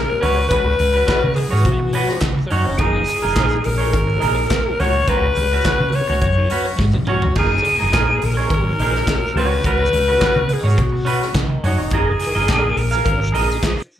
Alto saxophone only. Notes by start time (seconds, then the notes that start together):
Already playing: A#4
0.21 B4
0.49 B4
1.35 G#4
1.65 F#4
2.51 D#4
2.78 G#4
3.65 A#4
3.93 A#4
4.80 C#5
5.09 B4
5.95 C#5
6.21 C#5
7.09 F#4
7.39 G#4
8.25 A#4
8.54 A#4
9.39 B4
9.66 B4
10.53 G#4
10.82 F#4
11.66 D#4
11.95 G#4
12.78 A#4
13.05 A#4
13.35 G#4